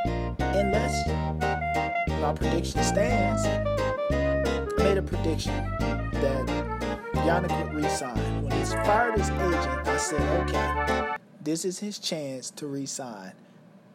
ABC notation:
X:1
M:3/4
L:1/16
Q:"Swing" 1/4=178
K:Eb
V:1 name="Clarinet"
z4 ^f2 =f4 f2 | z4 ^f2 =f4 f2 | z8 g2 e2 | f2 =e2 _e2 d2 c2 d2 |
e4 B2 A2 =A2 z2 | [K:Gm] z12 | z12 | z12 |
z12 | z12 | z12 |]
V:2 name="Accordion"
z12 | z12 | z12 | z12 |
z12 | [K:Gm] z4 g2 =e2 f2 _e2 | d2 c2 B2 A2 _A2 B2 | c2 d2 e2 f2 g2 e2 |
z4 [^F^f]2 [=EA^c=e]6 | [Gg]2 [Fcdf]6 [Adfa]2 [^Fcd^f]2- | [^Fcd^f]4 [cfac']2 [Adfa]6 |]
V:3 name="Steel-string acoustic guitar"
[F,A,DFB]2 z2 [F,A,DFB] z3 [F,A,DFB] z3 | [E,G,CGB]2 z2 [E,G,CGB] z3 [E,G,CGB] z3 | [E,B,_DGB]2 z2 [E,B,DGB] z3 [E,B,DGB] z3 | [E,G,CEA]2 z2 [E,G,CEA] z3 [E,G,CEA] z3 |
[_D,A,_CFA]2 z2 [D,A,CFA] z3 [=D,=A,=C^F=A] z3 | [K:Gm] [D,F,B,DG]2 z2 [D,F,B,DG] z3 [D,F,B,DG] z3 | [D,F,B,D_A]2 z2 [D,F,B,DA] z3 [D,F,B,DA] z3 | [E,G,CGB]2 z2 [E,G,CGB] z3 [E,G,CGB] z3 |
[^C,=E,A,^CG]2 z2 [C,E,A,CG] z3 [C,E,A,CG] z3 | [D,F,CDA]2 z2 [D,F,CDA] z3 [D,F,CDA] z3 | [D,A,C^FA]2 z2 [D,A,CFA] z3 [D,A,CFA] z3 |]
V:4 name="Steel-string acoustic guitar"
z12 | [E,G,B,EGc]2 z2 [E,G,B,EGc] z3 [E,G,B,EGc] z3 | [E,B,_DGB]2 z2 [E,B,DGB] z3 [E,B,DGB] z3 | [E,G,CEA]2 z2 [E,G,CEA] z3 [E,G,CEA] z3 |
[_D,A,_CFA]2 z2 [D,A,CFA] z3 [=D,=A,=C^F=A] z3 | [K:Gm] [D,F,B,DG]2 z2 [D,F,B,DG] z3 [D,F,B,DG] z3 | [F,_A,DFB]2 z2 [F,A,DFB] z3 [F,A,DFB] z3 | [E,G,B,EGc]2 z2 [E,G,B,EGc] z3 [E,G,B,EGc] z3 |
[=E,G,^C=EA]2 z2 [E,G,CEA] z3 [E,G,CEA] z3 | [D,F,CDA]2 z2 [D,F,CDA] z3 [D,F,CDA] z3 | [D,A,C^FA]2 z2 [D,A,CFA] z3 [D,A,CFA] z3 |]
V:5 name="Fretless electric bass" clef=bass
B,,,4 C,,4 D,,4 | E,,12 | E,,4 C,,4 B,,,4 | A,,,12 |
_D,,8 =D,,4 | [K:Gm] G,,,4 G,,,4 A,,,4 | B,,,12 | E,,12 |
A,,,12 | D,,12 | D,,12 |]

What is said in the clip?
unless my prediction stands. I made a prediction that Yannick would resign. When he's fired his agent, I said, okay, this is his chance to resign.